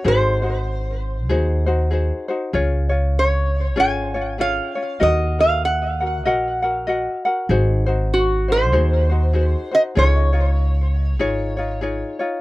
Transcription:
X:1
M:4/4
L:1/8
Q:"Swing" 1/4=97
K:Db
V:1 name="Resonator guitar played with a steel bar"
c3 z4 z | z2 d2 a2 f2 | e f g2 z4 | z2 G c4 e |
d6 z2 |]
V:2 name="Ukulele"
[EGAc] [EGc]3 [EGAc] [EGc] [EGAc] [EGc] | [DFAd] [DFd]3 [DFAd] [DFd] [DFAd] [DFd] | [GBeg] [GB]2 [GBg] [GBeg] [GBg] [GBeg] [GBg] | [EGAc] [EGc]2 [EGc] [EGAc] [EGc] [EGAc] [EGc] |
[EFAd] [EFd]3 [EFAd] [EFd] [EFAd] [EFd] |]
V:3 name="Upright bass" clef=bass
A,,,4 E,,4 | D,,4 A,,,4 | E,,4 B,,,4 | A,,,4 E,,4 |
D,,4 A,,,4 |]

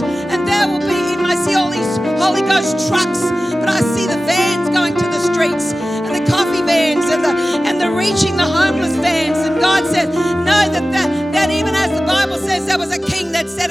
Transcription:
X:1
M:7/8
L:1/8
Q:1/4=104
K:Dphr
V:1 name="Grand piano"
D F D F F D A, | E G E F F E B, | D F D F F D A, | D F D F F D A, |
G E C D E B E | F E C D E A E |]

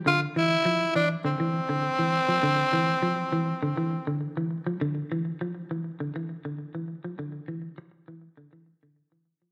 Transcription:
X:1
M:4/4
L:1/16
Q:1/4=101
K:Ddor
V:1 name="Tenor saxophone"
F2 E4 D2 C8- | C12 z4 | z16 | z16 |]
V:2 name="Clean electric guitar" clef=bass
D,2 E,2 F,2 E,2 D, E,2 D,2 E,2 F, | D,2 E,2 F,2 E,2 D, E,2 D,2 E,2 F, | D,2 E,2 F,2 E,2 D, E,2 D,2 E,2 F, | D,2 E,2 z2 E,2 D, E,2 D,2 E,2 F, |]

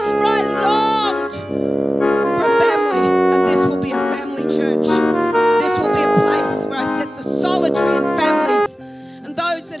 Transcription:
X:1
M:3/4
L:1/8
Q:"Swing" 1/4=125
K:Db
V:1 name="Flugelhorn"
A4 z2 | z3 F B A | G3 z3 | z3 F B G |
A3 z3 | z3 F E A |]
V:2 name="Accordion"
z2 [DFA] z [DFA] z | z2 [DFA] z [DFA] z | z2 [B,DG] z [B,DG] z | z2 [B,EG] z [B,EG] z |
z2 [A,CE] z [A,CE] z | z2 [A,DF] z [A,DF] z |]
V:3 name="Tuba" clef=bass
D,,6 | D,,6 | G,,6 | E,,6 |
A,,,6 | D,,6 |]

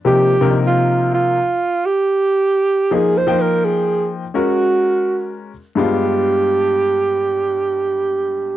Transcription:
X:1
M:4/4
L:1/16
Q:"Swing 16ths" 1/4=84
K:Cdor
V:1 name="Alto saxophone"
G3 F3 F4 G6 | (3_A2 c2 B2 A2 z2 _G6 z2 | G16 |]
V:2 name="Upright piano"
[C,F,B,EG]2 [C,F,B,DEB]4- [C,F,B,DEB] z8 z | [F,B,E_A]2 [F,B,Eg]4- [F,B,Eg] z [_A,_D_GB]6 z2 | [G,,_A,=B,DF]16 |]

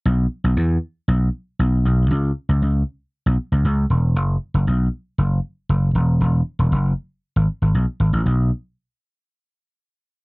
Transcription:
X:1
M:4/4
L:1/16
Q:1/4=117
K:Emix
V:1 name="Slap bass" clef=bass
B,,,2 z B,,, E,,2 z2 B,,,2 z2 B,,,2 B,,,2 | C,,2 z C,, C,,2 z3 B,,, z C,, C,,2 E,,,2 | F,,,2 z F,,, B,,,2 z2 F,,,2 z2 F,,,2 E,,,2 | E,,,2 z E,,, F,,,2 z3 G,,, z G,,, B,,, z G,,, A,,, |
B,,,2 z12 z2 |]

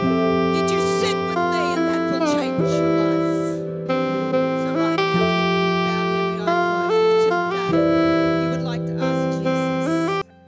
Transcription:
X:1
M:6/8
L:1/16
Q:3/8=47
K:Flyd
V:1 name="Tine electric piano"
[F,CGAe]12 | [E,EGBc^cd]12 | [F,FGAe]12 | [E,EGBcd]12 |]
V:2 name="Tenor saxophone"
G6 F2 E2 D C | E4- E z C2 C2 E G- | G6 F2 A2 F G | E4- E z C2 C2 E G |]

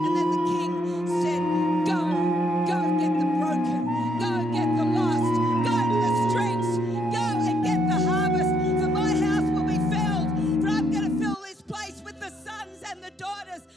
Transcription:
X:1
M:11/8
L:1/8
Q:1/4=87
K:Ebm
V:1 name="Flute"
c'2 z b3 a3 a2 | b2 a2 c' b3 z a2 | g8 z3 |]
V:2 name="Marimba"
F F F F E2 F2 E D C | z F E F F D A G F2 E | F, G G G E2 F,2 E D C |]
V:3 name="Cello" clef=bass
F,8- F,3 | B,,8- B,,3 | E,,8- E,,3 |]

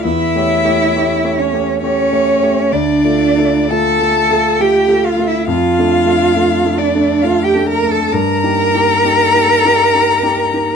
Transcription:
X:1
M:3/4
L:1/16
Q:1/4=67
K:Aphr
V:1 name="Violin"
e6 ^c2 c4 | d4 a4 g2 f e | f6 d2 f g b a | b12 |]
V:2 name="Cello"
E6 ^C2 C4 | D4 A4 G2 F E | F6 D2 F G B A | B12 |]
V:3 name="Grand piano"
(3E,,2 [A,G^c]2 [A,Gc]2 (3[A,Gc]2 [A,Gc]2 [A,Gc]2 (3[A,Gc]2 [A,Gc]2 [A,Gc]2 | (3D,,2 [A,FA]2 [A,FA]2 (3[A,FA]2 [A,FA]2 [A,FA]2 (3[A,FA]2 [A,FA]2 [A,FA]2 | (3F,,2 [A,DA]2 [A,DA]2 (3[A,DA]2 [A,DA]2 [A,DA]2 (3[A,DA]2 [A,DA]2 [A,DA]2 | (3G,,2 [B,_EG]2 [B,EG]2 (3[B,EG]2 [B,EG]2 [B,EG]2 (3[B,EG]2 [B,EG]2 [B,EG]2 |]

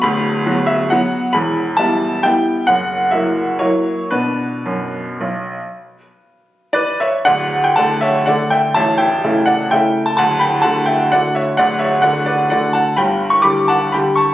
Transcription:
X:1
M:3/4
L:1/16
Q:1/4=126
K:Bm
V:1 name="Grand piano"
b6 e2 f4 | b4 a4 g4 | f4 e4 c4 | B12- |
B8 [Bd]2 [ce]2 | [K:D] [df]3 g [fa]2 [ce]2 [df]2 [eg]2 | [ea]2 [eg]4 [df]2 [eg]3 a | [fa]2 [gb]2 [fa]2 [eg]2 [df]2 [ce]2 |
[df]2 [ce]2 [df]2 [Bd]2 [df]2 [fa]2 | [gb]3 c' [bd']2 [fa]2 [gb]2 [ac']2 |]
V:2 name="Grand piano" clef=bass
[D,,,D,,]4 [F,B,F]4 [F,B,F]4 | [E,,,E,,]4 [G,B,E]4 [G,B,E]4 | [F,,,F,,]4 [F,^A,E]4 [F,A,E]4 | [B,,B,D]4 F,,4 B,,,4 |
z12 | [K:D] [D,,,D,,]4 [D,A,D]4 [D,A,D]4 | [A,,,,A,,,]4 [C,A,E]4 [C,A,E]4 | [D,,,D,,]4 [D,A,F]4 [D,A,F]4 |
[D,,,D,,]4 [D,A,F]4 [D,A,F]4 | [G,,,G,,]4 [D,G,G]4 [D,G,G]4 |]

